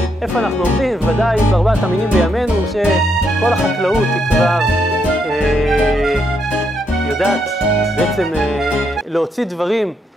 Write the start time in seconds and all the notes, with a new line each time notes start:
Already playing: D#2
0.27 C#2 C#3 F3 F#3 A#3 C#4 F4 F#4 A#4
0.51 A#3 C#4 F#4
0.64 C2 C#3 F3 F#3 A#3 C#4 F4 F#4 A#4
0.87 muted upright bass stroke
1.01 A#1 D3 F3 G#3 A#3 D4 F4 G#4 A#4
1.37 G#1 D3 F3 G#3 A#3 D4 F4 G#4 A#4
1.74 A#1 D3 F3 G#3 A#3 D4 F4 G#4 A#4
1.98 A#3 D4 G#4
2.11 D2 D3 F3 G#3 A#3 D4 F4 G#4 A#4
2.48 D#2 D#3 F#3 C#4 D#4 A#4
2.72 muted upright bass stroke
2.84 F2 D#3 F#3 C#4 D#4 A#4
2.89 A#5
3.21 F#2 D#3 F#3 C#4 D#4 A#4
3.27 G#5
3.44 C#4 D#4 A#4
3.58 C#3 D#3 F#3 C#4 D#4 A#4
3.63 F#5
3.94 C3 F#3 A#3 D#4 A#4
3.99 G#5
4.31 A#2 C3 F#3 A#3 D#4 A#4
4.59 A5
4.68 F2 F3 C4 D#4 A4
4.91 C4 D#4 A4
5.04 D#2 F3 C4 D#4 A4 F5
5.30 A5
5.41 F1 F3 C4 D#4 G#4 G#5
5.65 G5
5.77 F3 C4 D#4 G#4
5.93 D#5
6.02 F5
6.14 C2 F3 C4 D#4 G#4
6.39 G#5
6.51 F3 C4 D#4 G#4
6.75 G5
6.87 D#2 D#3 A#3 C#4 F#4 A#4 F#5
7.11 F5
7.24 D#3 A#3 C#4 F#4 A#4 F#5
7.46 C#5
7.61 G#1 D#3 F#3 C4 D#4 G#4 D#5
7.84 C#5
7.98 D#3 F#3 C4 D#4 G#4 C5
8.22 A#5
8.34 C#2 C#3 G#3 C4 F4 G#4 G#5
8.59 F5
8.71 C#3 G#3 C4 F4 G#4
8.96 G#5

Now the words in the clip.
איפה אנחנו עומדים, בוודאי בארבעת המינים בימינו, שכל החקלאות היא כבר אה, יודעת בעצם אה, להוציא דברים